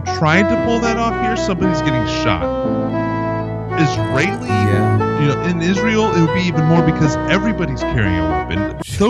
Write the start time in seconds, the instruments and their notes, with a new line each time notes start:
Already playing: double bass F#1, grand piano F#2 C3 F#3 A3 F#4
0.06 bandoneon F#4, violin F#5
0.31 bandoneon E4, violin E5
0.55 double bass B1, grand piano B1 B2 E3 G3 B3
0.59 grand piano G4
0.83 bandoneon G4, violin G5
1.08 bandoneon F#4, violin F#5
1.35 bandoneon E4, violin E5
1.58 grand piano B1 B2 D#3 F#3 B3, double bass B1, violin D#5
1.62 bandoneon D#4, grand piano F#4
2.40 bandoneon C4, violin C5
2.62 grand piano A1 A2 C3 A3 B3 E4, double bass A1, bandoneon B3 A4
2.92 bandoneon E4, violin E5
3.70 bandoneon F#4, violin F#5
3.96 bandoneon E4, violin E5
4.22 bandoneon G4, violin G5
4.47 bandoneon F#4, violin F#5
4.71 grand piano A1 A2 C#3 F#3 A3 E4, double bass A1, bandoneon A3 E4 F#4
4.98 bandoneon A4, violin A5
5.76 bandoneon B4, violin B5
6.01 bandoneon A4, violin A5
6.27 bandoneon B4, violin B5
6.52 bandoneon B3, violin B4
6.76 double bass B1, grand piano B1 B2 D#3 F#3 B3 F#4, bandoneon B3 D#4 F#4
7.04 bandoneon D#4, violin D#5
7.80 bandoneon E4, violin E5
8.05 bandoneon D#4, violin D#5
8.30 bandoneon F#4, violin F#5
8.55 bandoneon D#4, violin D#5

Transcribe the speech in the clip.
tried to pull that off here, somebody's getting shot. Israeli, Yeah. you know, in Israel, it would be even more because everybody's carrying a weapon. True.